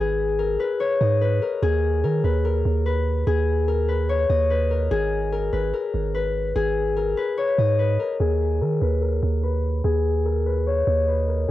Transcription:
Already playing: harp G#4 B4
0.00 808-style bass G#1
0.39 harp A#4
0.60 harp B4
0.80 harp C#5
1.01 808-style bass G#2, harp D#5
1.21 harp B4
1.42 harp A#4
1.63 808-style bass D#2, harp G#4
2.04 808-style bass D#3, harp A#4
2.24 808-style bass D#2, harp B4
2.45 harp A#4
2.65 808-style bass D#2
2.86 harp B4
3.27 808-style bass D#2, harp G#4
3.68 harp A#4
3.88 harp B4
4.09 harp C#5
4.30 808-style bass D#2, harp D#5
4.50 harp B4
4.71 harp A#4
4.91 808-style bass G#1, harp G#4
5.32 harp A#4
5.53 808-style bass G#1, harp B4
5.73 harp A#4
5.94 808-style bass G#1
6.14 harp B4
6.56 808-style bass G#1, harp G#4
6.97 harp A#4
7.17 harp B4
7.38 harp C#5
7.58 808-style bass G#2, harp D#5
7.79 harp B4
7.99 harp A#4
8.20 808-style bass D#2, harp G#4
8.61 808-style bass D#3, harp A#4
8.82 808-style bass D#2, harp B4
9.02 harp A#4
9.23 808-style bass D#2
9.43 harp B4
9.84 808-style bass D#2, harp G#4
10.25 harp A#4
10.46 harp B4
10.67 harp C#5
10.87 808-style bass D#2, harp D#5
11.08 harp B4
11.28 harp A#4

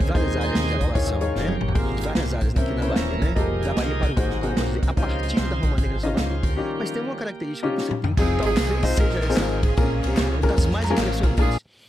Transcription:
Already playing: tonewheel organ C#3 G#3 A#3 C4 C#4 G#4 C5
0.00 fingered electric bass D2, kick, closed hi-hat
0.13 fingered electric bass D#2, tonewheel organ D#3 G#3 C4 D#4 G#4 C5, grand piano D#3 C4 D#4 G#4 C5, kick, closed hi-hat
0.39 tonewheel organ G#4 C5 D#5, closed hi-hat
0.55 fingered electric bass D#2, snare, closed hi-hat
0.81 kick, closed hi-hat
0.94 fingered electric bass D#2, grand piano D#3 D#4 F4 G#4 C#5, tonewheel organ F3 G#3 C#4, kick, closed hi-hat
1.21 grand piano D#4 F4 G#4 C#5, tonewheel organ F4, closed hi-hat
1.35 fingered electric bass F#1, tonewheel organ A#3 C#4 G4, snare
1.48 high tom
1.61 fingered electric bass G1, mid tom
1.68 floor tom
1.75 fingered electric bass G#1, grand piano G#2 C4 G4 G#4 A#4, tonewheel organ G#3 A#3 C4 F4, kick, closed hi-hat
2.01 closed hi-hat
2.15 fingered electric bass C2, snare, closed hi-hat
2.41 fingered electric bass A#1, kick, closed hi-hat
2.55 fingered electric bass C2, grand piano C3 C#4 E4 A#4 C5, tonewheel organ E3 A#3 C#4 E4 G4, kick, closed hi-hat
2.82 grand piano C#4 E4 A#4 B4, closed hi-hat
2.87 grand piano C5
2.91 tonewheel organ A4
2.96 fingered electric bass D#1, tonewheel organ C#4 E4 A#4, snare, closed hi-hat
3.22 fingered electric bass E1, kick, closed hi-hat
3.35 fingered electric bass F1, tonewheel organ D#3 F3 G#3 A#3 D#4 A#4 C5, grand piano D#4 G4 G#4 A4, kick, closed hi-hat
3.41 grand piano A#4
3.61 tonewheel organ G4 G#4 D#5, closed hi-hat
3.77 fingered electric bass C2, snare, closed hi-hat
4.03 kick, closed hi-hat
4.16 fingered electric bass G#1, grand piano G#2 D#4 F#4 G#4 C5, tonewheel organ C3 F#3 A#3, kick, closed hi-hat
4.30 snare
4.42 tonewheel organ C4 D#4 F#4, grand piano D#4 F#4 G#4 A#4, closed hi-hat
4.48 grand piano C5
4.57 fingered electric bass B1, snare, closed hi-hat
4.83 fingered electric bass C2, kick, closed hi-hat
4.96 fingered electric bass C#2, grand piano C#3 C#4 D#4 F4 C5, tonewheel organ D#3 F3 C4 D#4 G4 C5, kick, closed hi-hat
5.22 tonewheel organ G#3 C4 F4, closed hi-hat
5.37 fingered electric bass C2, snare, closed hi-hat
5.63 fingered electric bass A#1, tonewheel organ F4, kick, closed hi-hat
5.78 fingered electric bass G#1, tonewheel organ F4 G#4 C5, kick, closed hi-hat
5.95 tonewheel organ A4
6.03 grand piano C#4 D#4 F4 D#5, tonewheel organ A#4, closed hi-hat
6.17 fingered electric bass C#2, tonewheel organ G#4, snare, closed hi-hat
6.43 fingered electric bass D2, tonewheel organ A#3 C#4 G4, kick, closed hi-hat
6.57 grand piano D#3 C#4 D#4 F4 G4, tonewheel organ F3 G3 C#4
7.63 tonewheel organ F3 G3 C#4, grand piano C#4 D#4 F4 G4
7.78 snare
7.91 mid tom
8.04 floor tom
8.17 fingered electric bass F1, tonewheel organ F3 G#3 C4 D#4 G#4, saxophone section C4 D#4 G#4, grand piano C4 D#4 F4 G#4 C5, kick, crash, tambourine
8.42 fingered electric bass G#1, saxophone section C4 D#4 G#4, ride, tambourine
8.57 fingered electric bass C2, snare, clap, ride, tambourine
8.82 grand piano C4 D#4 F4 G#4 D#5, saxophone section C5, kick, snare, ride, tambourine
8.96 fingered electric bass A#1, saxophone section D#4, kick, ride, tambourine
9.00 saxophone section A#4
9.10 snare
9.22 clap, ride, tambourine
9.29 grand piano C4 D#4 F4 G#4 C5
9.36 fingered electric bass G#1, snare, clap, ride, tambourine
9.63 saxophone section C#4 F4 G#4, kick, ride, tambourine
9.77 fingered electric bass A#1, grand piano A#2 A#3 C4 F4 G#4 A#4, tonewheel organ F3 G#3 A#3 C#4 G#4, kick, ride, tambourine
9.82 grand piano C#4
10.03 fingered electric bass C2, ride, tambourine
10.17 fingered electric bass C#2, snare, clap, ride, tambourine
10.42 grand piano A#3 C#4 F4 G#4 A#4, kick, ride, tambourine
10.57 fingered electric bass F2, kick, ride, tambourine
10.71 snare
10.82 tonewheel organ G#4 C5, grand piano A#5, clap, ride, tambourine
10.90 grand piano A#3 C#4 F4 G#4 A#4
10.97 fingered electric bass A1, tonewheel organ G4 A#4, grand piano C5 F5, snare, clap, ride, tambourine
11.23 grand piano F4 A#4, tonewheel organ F4 G#4, kick, ride, tambourine
11.37 fingered electric bass A#1, grand piano A#2 A#3 D4 F4 G#4 A#4, tonewheel organ F3 G#3 A#3 D4 G#4, saxophone section D4 F4 G#4, kick, ride, tambourine

